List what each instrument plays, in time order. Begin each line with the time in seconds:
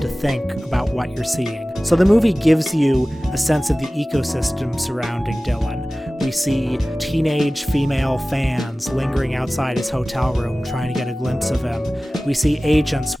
Already playing: tine electric piano B3 D4 E4 F#4 G#4
0.00 fingered electric bass D2, vibraphone B4
0.17 cross-stick
0.28 vibraphone C#5, muted fingered electric bass stroke, cross-stick, closed hi-hat
0.44 fingered electric bass F#2
0.57 open hi-hat, low conga
0.74 fingered electric bass A#1, kick, high conga
0.87 fingered electric bass A1, tine electric piano B3 E4 F#4 A4 C#5, vibraphone D#5, kick, closed hi-hat
1.04 high conga
1.16 closed hi-hat
1.20 vibraphone E5
1.33 muted fingered electric bass stroke, high conga
1.45 cross-stick, closed hi-hat
1.75 fingered electric bass G#1, tine electric piano B3 E4 F#4 A4 C#5, closed hi-hat, low conga
1.79 vibraphone D#5
1.91 tine electric piano B3 E4 F#4 A4 C#5
2.05 fingered electric bass G#1, vibraphone C#5, kick, closed hi-hat, muted conga
2.35 fingered electric bass A1, vibraphone E5, closed hi-hat, high conga
2.66 vibraphone A5, cross-stick, closed hi-hat
2.83 muted conga
2.94 fingered electric bass D2, kick, open hi-hat, low conga
3.12 high conga
3.23 fingered electric bass C#2, tine electric piano B3 D#4 E4 F#4 C#5, vibraphone F#5, kick, closed hi-hat, muted conga, low conga
3.43 high conga
3.54 vibraphone G#5, closed hi-hat
3.70 vibraphone E5, muted fingered electric bass stroke, kick, high conga
3.83 cross-stick, closed hi-hat, muted conga
4.12 fingered electric bass E2, tine electric piano B3 D#4 E4 F#4 C#5, closed hi-hat, low conga
4.28 tine electric piano B3 D#4 E4 F#4 C#5
4.41 fingered electric bass F#1, tine electric piano A3 D4 E4 F#4 C#5, kick, closed hi-hat, muted conga
4.48 tine electric piano A#3
4.60 cross-stick, muted conga
4.73 fingered electric bass E1, vibraphone A#5, closed hi-hat, high conga
5.02 vibraphone G#5, muted fingered electric bass stroke, cross-stick, closed hi-hat
5.18 fingered electric bass G#1
5.31 open hi-hat, low conga
5.47 fingered electric bass C2, kick, high conga
5.61 fingered electric bass B1, tine electric piano B3 D4 E4 A4 C#5, vibraphone F#5, kick, closed hi-hat
5.77 high conga
5.91 vibraphone E5, closed hi-hat
6.06 muted fingered electric bass stroke, high conga
6.19 vibraphone D5, snare, closed hi-hat, muted conga
6.36 muted conga
6.48 fingered electric bass A1, tine electric piano B3 D4 E4 A4 C#5, vibraphone C#5, closed hi-hat, low conga
6.66 tine electric piano B3 D4 E4 A4 C5
6.74 tine electric piano D5
6.80 fingered electric bass A1, vibraphone D5, kick, closed hi-hat
6.95 muted conga
7.08 fingered electric bass B1, closed hi-hat, high conga
7.27 vibraphone F#5, snare
7.39 snare, closed hi-hat
7.55 muted conga
7.68 fingered electric bass A1, vibraphone A5, kick, open hi-hat, low conga
7.84 high conga
7.98 fingered electric bass G#1, tine electric piano B3 D4 F#4 G#4 B4, vibraphone G#5, kick, closed hi-hat, muted conga
8.06 tine electric piano D5
8.14 muted conga, high conga
8.28 closed hi-hat
8.44 muted fingered electric bass stroke, kick, high conga
8.57 snare, closed hi-hat, muted conga
8.74 muted conga
8.86 fingered electric bass B1, tine electric piano B3 D4 F#4 G#4 D5, closed hi-hat, low conga
9.02 tine electric piano B3 D4 F#4 G#4 D5
9.15 fingered electric bass G1, tine electric piano A3 E4 F4 G4 B4, kick, closed hi-hat
9.33 muted conga
9.47 fingered electric bass F1, vibraphone B4, closed hi-hat, high conga
9.76 vibraphone C#5, muted fingered electric bass stroke, snare, closed hi-hat, muted conga
9.92 fingered electric bass A1, muted conga
10.05 open hi-hat, low conga
10.22 fingered electric bass G1, kick, high conga
10.34 fingered electric bass F#1, tine electric piano A3 E4 F#4 G#4 B4, vibraphone D#5, kick, closed hi-hat
10.53 high conga
10.65 vibraphone F#5, closed hi-hat
10.83 muted fingered electric bass stroke, high conga
10.95 snare, closed hi-hat, muted conga
11.12 muted conga
11.24 fingered electric bass F#1, tine electric piano A3 E4 F#4 G#4 B4, vibraphone E5, closed hi-hat, low conga
11.40 fingered electric bass F#2, tine electric piano A3 E4 F#4 G#4 B4, vibraphone C#5
11.54 fingered electric bass D#2, tine electric piano B3 D#4 F#4 G4 C#5, kick, closed hi-hat
11.71 snare, muted conga
11.85 fingered electric bass B1, closed hi-hat, high conga
12.01 snare
12.09 vibraphone E5
12.14 vibraphone D#5, snare, closed hi-hat, muted conga
12.43 fingered electric bass A1, kick, open hi-hat, low conga
12.59 vibraphone F#5, high conga
12.73 fingered electric bass G#1, tine electric piano B3 D4 F#4 G#4 D5, kick, closed hi-hat
12.89 muted conga, high conga
13.03 closed hi-hat